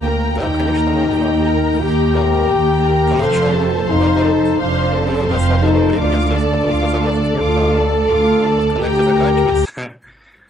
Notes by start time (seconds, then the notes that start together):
Already playing: D2 A#3
0.04 A#4 G5 A#5
0.39 D#2 D#4 G4 G5 A#5
0.75 A#4 G5 A#5
1.10 D#2 G4 G5 A#5
1.45 A#4 G5 A#5
1.80 D#2 G4 G5 A#5
2.14 A#4 G5 A#5
2.49 D#2 G4 G5 A#5
2.84 A#4 G5 A#5
3.19 F1 F2 A4 C5 F5 C6
3.54 A4 C5 A5
3.89 F1 F2 D#4 C5 F5 C6
4.24 A4 C5 A5
4.59 F1 F2 D4 C5 F5 C6
4.94 A4 C5 A5
5.27 F1 F2 C4 C5 F5 C6
5.62 D#4 A4 C5 A5
5.97 D2 D4 F4 F5 D6
6.33 A4 D5 A5
6.68 D2 F4 F5 D6
7.03 A4 D5 A5
7.38 D2 F4 A4 F5 D6
7.75 A4 D5 A5
8.10 D2 F4 F5 D6
8.45 A4 D5 A5
8.80 D2 G4 G5 A#5
9.15 A#4 G5 A#5
9.50 D2 G4 G5 A#5